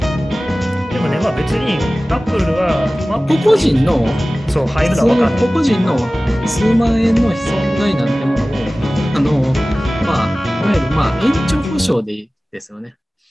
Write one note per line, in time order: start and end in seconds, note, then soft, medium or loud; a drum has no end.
0.01 0.24 C#2 loud
0.01 0.17 F3 medium
0.01 0.37 F#3 medium
0.01 0.36 G#3 medium
0.01 0.37 C#4 medium
0.01 0.16 D#4 loud
0.01 0.37 A#4 medium
0.01 0.16 D#5 loud
0.01 kick loud
0.01 closed hi-hat medium
0.01 claves medium
0.01 shekere medium
0.18 muted clean electric guitar stroke soft
0.18 closed hi-hat soft
0.31 0.47 D#3 medium
0.31 0.47 G#3 medium
0.31 0.92 B3 medium
0.31 0.46 D#4 medium
0.31 0.46 F#4 medium
0.31 0.46 B4 medium
0.31 0.93 B4 loud
0.31 snare medium
0.31 closed hi-hat medium
0.31 shekere soft
0.47 0.81 F#2 medium
0.47 muted clean electric guitar stroke soft
0.47 snare medium
0.47 claves medium
0.61 closed hi-hat medium
0.61 shekere medium
0.77 muted clean electric guitar stroke soft
0.77 closed hi-hat soft
0.90 1.14 A#2 medium
0.90 1.07 F3 medium
0.90 1.07 G#3 medium
0.90 1.23 G#3 medium
0.90 1.06 D#4 medium
0.90 1.06 F#4 medium
0.90 1.23 G#4 medium
0.90 1.06 B4 medium
0.90 open hi-hat medium
0.90 claves medium
0.90 shekere soft
1.07 1.20 G#3 loud
1.07 1.21 C#4 medium
1.07 1.21 F#4 medium
1.07 1.21 A#4 loud
1.07 muted clean electric guitar stroke soft
1.20 1.49 F#3 medium
1.20 1.50 F#4 medium
1.20 muted clean electric guitar stroke soft
1.20 closed hi-hat medium
1.20 shekere medium
1.37 1.60 B1 loud
1.37 1.49 G#3 soft
1.37 1.50 D#4 medium
1.37 1.50 F#4 medium
1.37 1.50 B4 medium
1.37 closed hi-hat soft
1.50 1.59 D#3 medium
1.50 1.91 G#3 medium
1.50 1.78 G#3 medium
1.50 1.91 C#4 medium
1.50 1.91 F#4 medium
1.50 1.79 G#4 medium
1.50 1.91 A#4 medium
1.50 muted clean electric guitar stroke soft
1.50 kick medium
1.50 snare medium
1.50 closed hi-hat soft
1.50 claves medium
1.50 shekere soft
1.67 1.74 D#3 medium
1.67 1.79 D#4 soft
1.67 1.79 F#4 medium
1.67 1.80 B4 medium
1.67 snare medium
1.79 2.04 C#2 medium
1.79 1.96 F3 medium
1.79 1.97 G#3 medium
1.79 1.93 A#3 medium
1.79 1.97 D#4 medium
1.79 1.96 F#4 medium
1.79 1.94 A#4 medium
1.79 1.96 B4 medium
1.79 closed hi-hat medium
1.79 shekere medium
1.96 muted clean electric guitar stroke soft
1.96 snare soft
1.96 closed hi-hat soft
1.96 claves medium
2.10 2.26 D#3 medium
2.10 2.17 B3 medium
2.10 2.18 B4 medium
2.10 muted clean electric guitar stroke soft
2.10 kick medium
2.10 closed hi-hat medium
2.10 shekere soft
2.26 2.50 F#2 medium
2.26 3.42 D#4 medium
2.26 3.42 D#5 loud
2.26 snare medium
2.26 closed hi-hat soft
2.39 2.56 F3 medium
2.39 kick loud
2.39 snare soft
2.39 closed hi-hat medium
2.39 claves medium
2.39 shekere medium
2.55 muted clean electric guitar stroke soft
2.55 muted fingered electric bass stroke soft
2.55 closed hi-hat soft
2.68 2.93 C#2 medium
2.68 2.85 D#3 medium
2.68 2.86 G#3 medium
2.68 2.95 G#3 medium
2.68 2.95 C#4 medium
2.68 2.85 D#4 medium
2.68 2.86 F#4 medium
2.68 2.95 F#4 medium
2.68 2.96 A#4 medium
2.68 2.85 B4 loud
2.68 snare medium
2.68 closed hi-hat medium
2.68 shekere soft
2.86 muted clean electric guitar stroke soft
2.86 snare medium
2.86 claves medium
2.99 3.15 F#3 medium
2.99 closed hi-hat medium
2.99 shekere medium
3.16 3.39 C#3 medium
3.16 muted clean electric guitar stroke medium
3.29 3.45 F3 medium
3.29 3.46 G#3 medium
3.29 3.46 D#4 medium
3.29 3.45 F#4 medium
3.29 3.45 B4 medium
3.29 open hi-hat medium
3.29 claves medium
3.29 shekere soft
3.45 3.65 G#3 medium
3.45 3.65 C#4 medium
3.45 3.65 F#4 medium
3.45 3.65 A#4 medium
3.45 muted clean electric guitar stroke medium
3.45 closed hi-hat soft
3.60 4.05 G#1 medium
3.60 muted clean electric guitar stroke medium
3.60 snare soft
3.60 closed hi-hat medium
3.60 shekere medium
3.75 3.89 G#3 medium
3.75 3.89 D#4 medium
3.75 3.89 F#4 medium
3.75 muted clean electric guitar stroke medium
3.75 closed hi-hat soft
3.88 3.98 D#3 medium
3.88 muted clean electric guitar stroke soft
3.88 kick medium
3.88 snare medium
3.88 closed hi-hat soft
3.88 claves medium
3.88 shekere soft
4.05 4.38 C#2 medium
4.05 4.12 D#3 medium
4.05 4.29 G#3 medium
4.05 4.30 C#4 medium
4.05 4.18 D#4 medium
4.05 4.30 F#4 medium
4.05 4.18 F#4 medium
4.05 4.30 A#4 medium
4.05 4.19 B4 medium
4.05 snare medium
4.05 closed hi-hat soft
4.18 4.34 F3 medium
4.18 4.35 G#3 medium
4.18 4.36 D#4 medium
4.18 4.35 F#4 medium
4.18 4.35 B4 medium
4.18 snare soft
4.18 closed hi-hat medium
4.18 shekere medium
4.35 muted clean electric guitar stroke soft
4.35 snare soft
4.35 closed hi-hat soft
4.35 claves medium
4.48 4.71 C#2 loud
4.48 muted clean electric guitar stroke soft
4.48 kick medium
4.48 snare soft
4.48 closed hi-hat medium
4.48 shekere soft
4.66 snare medium
4.78 5.01 C#2 loud
4.78 4.94 F3 loud
4.78 5.14 F#3 medium
4.78 5.13 G#3 medium
4.78 5.14 C#4 medium
4.78 4.93 D#4 loud
4.78 5.14 G#4 medium
4.78 4.93 D#5 loud
4.78 kick loud
4.78 closed hi-hat medium
4.78 claves medium
4.78 shekere loud
4.95 muted clean electric guitar stroke soft
4.95 closed hi-hat soft
5.07 5.24 D#3 medium
5.07 5.25 G#3 medium
5.07 5.66 B3 medium
5.07 5.24 D#4 loud
5.07 5.24 F#4 medium
5.07 5.23 B4 medium
5.07 5.65 B4 loud
5.07 snare medium
5.07 closed hi-hat medium
5.07 shekere soft
5.24 5.57 F#2 medium
5.24 muted clean electric guitar stroke soft
5.24 snare medium
5.24 claves medium
5.37 5.53 F#3 medium
5.37 closed hi-hat medium
5.37 shekere medium
5.55 muted clean electric guitar stroke soft
5.55 closed hi-hat soft
5.67 5.90 A#2 medium
5.67 5.83 F3 medium
5.67 5.84 G#3 medium
5.67 5.77 G#3 medium
5.67 5.84 D#4 medium
5.67 5.83 F#4 medium
5.67 5.83 B4 medium
5.67 open hi-hat medium
5.67 claves medium
5.67 shekere soft
5.71 5.78 G#4 medium
5.84 5.98 G#3 medium
5.84 5.92 B3 medium
5.84 5.98 C#4 medium
5.84 5.98 F#4 medium
5.84 5.98 A#4 loud
5.84 muted clean electric guitar stroke soft
5.88 5.93 B4 medium
5.98 6.55 A#3 medium
5.98 6.55 A#4 loud
5.98 muted clean electric guitar stroke soft
5.98 closed hi-hat medium
5.98 shekere medium
6.13 6.37 B1 loud
6.13 6.28 G#3 medium
6.13 6.26 D#4 medium
6.13 6.26 F#4 medium
6.13 muted clean electric guitar stroke medium
6.13 closed hi-hat soft
6.26 6.68 G#3 medium
6.26 6.68 C#4 medium
6.26 6.68 F#4 medium
6.26 6.69 A#4 medium
6.26 muted clean electric guitar stroke soft
6.26 kick medium
6.26 snare medium
6.26 closed hi-hat medium
6.26 claves medium
6.26 shekere soft
6.43 6.50 D#3 medium
6.43 6.57 D#4 soft
6.43 6.57 F#4 soft
6.43 6.57 B4 medium
6.43 snare medium
6.56 6.80 C#2 medium
6.56 6.72 F3 medium
6.56 6.74 G#3 medium
6.56 6.73 D#4 medium
6.56 6.73 F#4 medium
6.56 6.72 B4 medium
6.56 closed hi-hat medium
6.56 shekere medium
6.60 6.74 B3 medium
6.60 6.73 B4 loud
6.73 muted clean electric guitar stroke soft
6.73 closed hi-hat soft
6.73 claves medium
6.86 7.02 D#3 medium
6.86 muted clean electric guitar stroke soft
6.86 kick medium
6.86 closed hi-hat medium
6.86 shekere soft
6.90 8.93 C#4 medium
6.90 8.93 C#5 loud
7.02 7.25 F#2 loud
7.02 snare medium
7.02 closed hi-hat soft
7.16 7.33 F3 medium
7.16 kick loud
7.16 snare medium
7.16 claves medium
7.16 shekere medium
7.33 muted fingered electric bass stroke soft
7.33 muted clean electric guitar stroke medium
7.45 7.69 C#2 medium
7.45 7.63 D#3 medium
7.45 7.63 G#3 medium
7.45 7.72 G#3 medium
7.45 7.72 C#4 medium
7.45 7.62 D#4 medium
7.45 7.62 F#4 medium
7.45 7.73 F#4 medium
7.45 7.73 A#4 medium
7.45 7.62 B4 medium
7.45 snare medium
7.45 shekere soft
7.63 muted clean electric guitar stroke soft
7.63 claves medium
7.76 7.92 F#3 medium
7.76 snare medium
7.76 shekere medium
7.93 8.15 C#3 medium
7.93 muted clean electric guitar stroke medium
8.06 8.23 G#3 medium
8.06 8.22 D#4 medium
8.06 8.22 B4 medium
8.06 muted clean electric guitar stroke medium
8.06 snare medium
8.06 claves medium
8.06 shekere soft
8.22 8.41 G#3 loud
8.22 8.41 C#4 medium
8.22 8.42 F#4 medium
8.22 8.42 C#5 loud
8.22 muted clean electric guitar stroke medium
8.36 8.82 G#1 medium
8.36 muted clean electric guitar stroke soft
8.36 snare medium
8.36 shekere medium
8.53 8.66 D#4 medium
8.53 8.66 F#4 medium
8.53 8.66 B4 medium
8.53 snare medium
8.66 8.75 D#3 medium
8.66 muted clean electric guitar stroke soft
8.66 snare medium
8.66 claves medium
8.66 shekere soft
8.82 9.15 C#2 medium
8.82 8.90 D#3 medium
8.82 9.06 G#3 medium
8.82 9.07 C#4 medium
8.82 9.07 F#4 medium
8.82 8.97 F#4 medium
8.82 9.07 G#4 loud
8.82 8.96 B4 medium
8.82 muted clean electric guitar stroke soft
8.82 snare medium
8.96 9.12 F3 medium
8.96 9.13 G#3 medium
8.96 9.12 D#4 medium
8.96 9.12 F#4 medium
8.96 9.14 B4 medium
8.96 snare medium
8.96 shekere medium
9.13 muted clean electric guitar stroke soft
9.13 snare medium
9.13 claves medium
9.25 9.47 C#2 loud
9.25 9.42 D#3 medium
9.25 muted clean electric guitar stroke soft
9.25 snare medium
9.25 shekere soft
9.43 snare medium
9.55 9.78 C#2 loud
9.55 9.72 D#3 medium
9.55 9.90 G#3 medium
9.55 9.72 G#3 medium
9.55 9.90 C#4 medium
9.55 9.76 E4 medium
9.55 9.72 F#4 medium
9.55 9.91 F#4 medium
9.55 9.91 A#4 medium
9.55 9.72 B4 medium
9.55 muted clean electric guitar stroke medium
9.55 kick loud
9.55 closed hi-hat medium
9.55 claves medium
9.55 shekere loud
9.72 9.86 C#4 medium
9.72 muted clean electric guitar stroke soft
9.72 kick medium
9.85 10.01 B2 medium
9.85 10.02 G#3 medium
9.85 10.01 D#4 medium
9.85 10.02 E4 medium
9.85 10.00 F#4 medium
9.85 10.01 B4 medium
9.85 kick medium
9.85 snare soft
9.85 closed hi-hat medium
9.85 shekere soft
10.01 10.34 F#2 loud
10.01 10.15 C#4 medium
10.01 muted clean electric guitar stroke soft
10.01 snare medium
10.01 claves medium
10.14 10.31 C#3 medium
10.14 10.36 E4 medium
10.14 closed hi-hat medium
10.14 shekere loud
10.32 10.46 C#4 medium
10.32 muted clean electric guitar stroke soft
10.44 10.67 A#2 loud
10.44 10.61 G#3 medium
10.44 10.61 E4 medium
10.44 10.61 F#4 medium
10.44 10.60 B4 medium
10.44 muted clean electric guitar stroke medium
10.44 closed hi-hat medium
10.44 claves medium
10.44 shekere soft
10.60 10.74 G#3 loud
10.60 10.74 C#4 medium
10.60 10.75 F#4 medium
10.60 10.75 A#4 loud
10.60 muted clean electric guitar stroke medium
10.60 snare soft
10.74 10.91 D#3 medium
10.74 10.90 E4 medium
10.74 muted clean electric guitar stroke soft
10.74 kick medium
10.74 closed hi-hat medium
10.74 shekere loud
10.90 11.13 B1 loud
10.90 11.04 G#3 medium
10.90 11.07 C#4 medium
10.90 11.04 D#4 medium
10.90 11.04 F#4 medium
10.90 11.04 B4 medium
10.90 closed hi-hat soft
11.03 11.20 D#3 medium
11.03 11.44 G#3 medium
11.03 11.44 C#4 medium
11.03 11.22 E4 medium
11.03 11.44 F#4 medium
11.03 11.44 A#4 medium
11.03 muted clean electric guitar stroke soft
11.03 snare medium
11.03 closed hi-hat medium
11.03 claves medium
11.03 shekere soft
11.20 11.33 C#4 loud
11.20 11.34 D#4 soft
11.20 11.35 F#4 medium
11.20 11.34 B4 medium
11.20 snare soft
11.33 11.56 C#2 medium
11.33 11.51 F3 medium
11.33 11.51 G#3 medium
11.33 11.63 C#4 medium
11.33 11.51 D#4 medium
11.33 11.50 F#4 medium
11.33 11.50 B4 medium
11.33 snare soft
11.33 closed hi-hat medium
11.33 shekere loud
11.50 muted clean electric guitar stroke soft
11.50 kick medium
11.50 claves medium
11.63 11.80 F#3 medium
11.63 muted clean electric guitar stroke soft
11.63 snare soft
11.63 closed hi-hat medium
11.63 shekere soft
11.80 11.93 F#2 loud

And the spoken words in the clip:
でもね、まあ別に、アップルは、まあ、個々人のそう、入るのは分かんない。個々人の数万円の損害なんてものを、あの、まあ、いわゆる、まあ、延長保証でいいですよね。